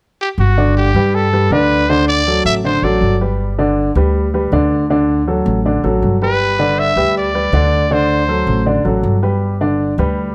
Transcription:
0.21 G4
0.38 G1 F#4
0.57 D3 D4 D5
0.77 G4
0.94 G2 G3 G4 B4
1.15 A4
1.33 G3 G4 B4
1.51 D2 D3 D4 B4 D5
1.89 D3 D4 C5 D5
2.08 D5
2.27 F#3 F#4 A4
2.45 A1 E5
2.64 D3 D4 C5 D5
2.82 A1 F#3 F#4 A4 D5
3.01 G1
3.21 G3 G4 B4
3.58 D3 D4 D5
3.95 D2 G3 G4 B4
4.34 G3 G4 B4
4.52 D2 D3 D4 D5
4.90 D3 D4 D5
5.27 F#3 F#4 A4
5.46 A1
5.65 D3 D4 D5
5.84 A1 F#3 F#4 A4
6.02 G1
6.22 G3 G4 B4
6.59 D3 D4 D5
6.79 E5
6.96 D2 G3 G4 B4
7.17 D5
7.34 G3 G4 B4
7.53 D2 D3 D4 D5
7.91 D3 D4 C5 D5
8.28 F#3 F#4 A4
8.47 A1
8.66 D3 D4 D5
8.85 A1 F#3 F#4 A4
9.03 G1
9.22 G3 G4 B4
9.61 D3 D4 D5
9.98 D2 G3 G4 B4

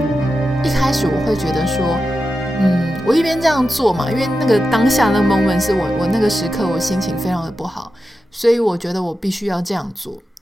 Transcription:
Already playing: D#2 D#3 G3 A#3 D4 D#4 G4 A#4 D5 D#5
0.20 C2 C3 G3 D4 C5 D5 D#5 G5
0.59 G3
1.00 C4
1.38 C4 D#4 C5 D#5 G5
1.79 G4
1.98 F5
2.21 D#4
2.62 G4 D#5
3.07 D#4
3.29 D5
3.51 G3
3.93 C2 C3 C4 D#4 C5 D#5 G5
4.03 G3
4.10 C4
4.17 D#4
4.24 C5

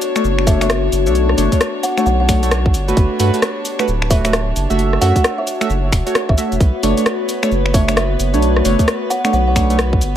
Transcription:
Already playing: B3 D4 F#4 C#5
0.01 open hi-hat, cabasa
0.16 A3 D4 C#5, finger snap, cabasa
0.24 F#1, cabasa
0.39 finger snap
0.47 A3 D4 C#5 E5, kick, open hi-hat, cabasa
0.61 A3 D4 C#5 E5, finger snap, closed hi-hat, cabasa
0.70 E5, cross-stick, closed hi-hat, cabasa
0.92 F#1, open hi-hat, cabasa
1.06 B1 A3 D4 C#5, closed hi-hat, cabasa
1.15 closed hi-hat, cabasa
1.29 cross-stick
1.38 F#1 A3 D4 C#5, open hi-hat, cabasa
1.52 A3 D4 C#5, kick, closed hi-hat, cabasa
1.61 cross-stick, closed hi-hat, cabasa
1.83 F#5, open hi-hat, cabasa
1.97 A3 D4 C#5 F#5, finger snap, cabasa
2.06 B1 F#5, cabasa
2.20 F#5
2.29 A3 D4 C#5, finger snap, kick, open hi-hat, cabasa
2.43 A3 D4 C#5, closed hi-hat, cabasa
2.51 cross-stick, closed hi-hat, cabasa
2.66 kick
2.74 G1 G4, open hi-hat, cabasa
2.88 A3 F#4 B4, closed hi-hat, cabasa
2.94 G1 A5, kick, closed hi-hat, cabasa
3.20 G2 A3 F#4 B4, open hi-hat, cabasa
3.34 A3 F#4 B4, closed hi-hat, cabasa
3.42 cross-stick, closed hi-hat, cabasa
3.65 open hi-hat, cabasa
3.79 A3 F#4 B4, finger snap, cabasa
3.88 D1, cabasa
4.02 finger snap
4.10 A3 F#4 B4 E5, kick, open hi-hat, cabasa
4.25 A3 F#4 B4 E5, finger snap, closed hi-hat, cabasa
4.33 E5, cross-stick, closed hi-hat, cabasa
4.56 F#1 F#4, open hi-hat, cabasa
4.70 F#1 A3 F#4 E5, closed hi-hat, cabasa
4.79 closed hi-hat, cabasa
4.93 cross-stick
5.01 F#2 A3 F#4 E5 F#5, open hi-hat, cabasa
5.15 A3 F#4 C#5 E5, kick, closed hi-hat, cabasa
5.24 cross-stick, closed hi-hat, cabasa
5.38 E5
5.47 F#5, open hi-hat, cabasa
5.61 A3 F#4 E5, finger snap, cabasa
5.70 F#1, cabasa
5.92 E1, finger snap, kick, open hi-hat, cabasa
6.06 A3 F#4 C#5, closed hi-hat, cabasa
6.15 cross-stick, closed hi-hat, cabasa
6.29 A1 E5, kick
6.38 A3 F#4 E5, open hi-hat, cabasa
6.52 E1, closed hi-hat, cabasa
6.60 B1 B3 B4, kick, closed hi-hat, cabasa
6.83 F#1 A3 D4 C#5, open hi-hat, cabasa
6.97 A3 D4 C#5, closed hi-hat, cabasa
7.06 cross-stick, closed hi-hat, cabasa
7.29 open hi-hat, cabasa
7.43 A3 D4 C#5, finger snap, cabasa
7.51 F#1, cabasa
7.66 finger snap
7.74 A3 D4 C#5 E5, kick, open hi-hat, cabasa
7.88 A3 D4 C#5 E5, finger snap, closed hi-hat, cabasa
7.96 E5, cross-stick, closed hi-hat, cabasa
8.19 F#1, open hi-hat, cabasa
8.34 B1 A3 D4 C#5, closed hi-hat, cabasa
8.42 closed hi-hat, cabasa
8.56 cross-stick
8.65 F#1 A3 D4 C#5, open hi-hat, cabasa
8.79 A3 D4 C#5, kick, closed hi-hat, cabasa
8.88 cross-stick, closed hi-hat, cabasa
9.10 F#5, open hi-hat, cabasa
9.24 A3 D4 C#5 F#5, finger snap, cabasa
9.33 B1 F#5, cabasa
9.47 F#5
9.56 A3 D4 C#5, finger snap, kick, open hi-hat, cabasa
9.70 A3 D4 C#5, closed hi-hat, cabasa
9.79 cross-stick, closed hi-hat, cabasa
9.93 kick
10.01 G1, open hi-hat, cabasa

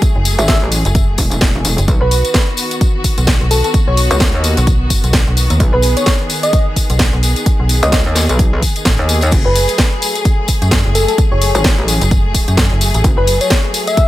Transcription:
Already playing: F#3 A3 G#4
0.02 kick, closed hi-hat, tambourine
0.15 F#1
0.25 open hi-hat, tambourine
0.39 G#1 E5, closed hi-hat, tambourine
0.48 E5, kick, snare, closed hi-hat, tambourine
0.62 A1
0.72 open hi-hat, tambourine
0.85 F#1, closed hi-hat, tambourine
0.95 kick, closed hi-hat, tambourine
1.18 E1, kick, open hi-hat, tambourine
1.31 E1, closed hi-hat, tambourine
1.41 kick, snare, closed hi-hat, tambourine
1.65 E1, open hi-hat, tambourine
1.78 F#1, closed hi-hat, tambourine
1.88 B1 D#3 B3 F#4, kick, closed hi-hat, tambourine
2.01 B1 B4
2.11 open hi-hat, tambourine
2.25 closed hi-hat, tambourine
2.34 kick, snare, closed hi-hat, tambourine
2.57 open hi-hat, tambourine
2.71 closed hi-hat, tambourine
2.81 kick, closed hi-hat, tambourine
3.04 kick, open hi-hat, tambourine
3.18 B1, closed hi-hat, tambourine
3.27 kick, snare, closed hi-hat, tambourine
3.41 B1
3.51 A4, open hi-hat, tambourine
3.64 A4, closed hi-hat, tambourine
3.74 kick, closed hi-hat, tambourine
3.87 B1 C#5
3.97 open hi-hat, tambourine
4.11 C#2, closed hi-hat, tambourine
4.20 kick, snare, closed hi-hat, tambourine
4.34 D#2
4.44 open hi-hat, tambourine
4.57 B1, closed hi-hat, tambourine
4.67 kick, closed hi-hat, tambourine
4.90 kick, open hi-hat, tambourine
5.04 B1, closed hi-hat, tambourine
5.13 kick, snare, closed hi-hat, tambourine
5.27 B1
5.37 open hi-hat, tambourine
5.50 D#2, closed hi-hat, tambourine
5.60 B1 G#4, kick, closed hi-hat, tambourine
5.73 B1 B4
5.82 open hi-hat, tambourine
5.97 C#5, closed hi-hat, tambourine
6.06 C#5, kick, snare, closed hi-hat, tambourine
6.30 open hi-hat, tambourine
6.43 D#5, closed hi-hat, tambourine
6.53 kick, closed hi-hat, tambourine
6.76 kick, open hi-hat, tambourine
6.90 B1, closed hi-hat, tambourine
6.99 kick, snare, closed hi-hat, tambourine
7.13 B1
7.23 open hi-hat, tambourine
7.36 closed hi-hat, tambourine
7.46 kick, closed hi-hat, tambourine
7.60 B1
7.69 open hi-hat, tambourine
7.83 C#2 D#5, closed hi-hat, tambourine
7.92 D#5, kick, snare, closed hi-hat, tambourine
8.06 D#2
8.15 snare, open hi-hat, tambourine
8.29 B1, closed hi-hat, tambourine
8.39 kick, closed hi-hat, tambourine
8.62 kick, open hi-hat, tambourine
8.76 closed hi-hat, tambourine
8.85 A1, kick, snare, closed hi-hat, tambourine
8.99 D#2
9.09 open hi-hat, tambourine
9.21 closed hi-hat, tambourine
9.31 F#1 F#3 A3, kick, closed hi-hat, crash, tambourine
9.46 F#1 B4
9.55 open hi-hat, tambourine
9.68 closed hi-hat, tambourine
9.78 kick, snare, closed hi-hat, tambourine
10.02 open hi-hat, tambourine
10.15 closed hi-hat, tambourine
10.25 kick, closed hi-hat, tambourine
10.48 kick, open hi-hat, tambourine
10.62 F#2, closed hi-hat, tambourine
10.71 kick, snare, closed hi-hat, tambourine
10.85 F#1
10.95 A4, open hi-hat, tambourine
11.08 A4, closed hi-hat, tambourine
11.18 kick, closed hi-hat, tambourine
11.32 F#1 C#5
11.42 open hi-hat, tambourine
11.55 G#1, closed hi-hat, tambourine
11.64 kick, snare, closed hi-hat, tambourine
11.78 A1
11.88 open hi-hat, tambourine
12.01 F#1, closed hi-hat, tambourine
12.11 kick, closed hi-hat, tambourine
12.34 kick, open hi-hat, tambourine
12.48 F#2, closed hi-hat, tambourine
12.57 kick, snare, closed hi-hat, tambourine
12.71 F#1
12.81 open hi-hat, tambourine
12.94 A1, closed hi-hat, tambourine
13.04 F#1, kick, closed hi-hat, tambourine
13.18 F#1 B4
13.27 open hi-hat, tambourine
13.41 C#5, closed hi-hat, tambourine
13.50 C#5, kick, snare, closed hi-hat
13.74 open hi-hat, tambourine
13.87 E5, closed hi-hat, tambourine
13.97 kick, closed hi-hat, tambourine

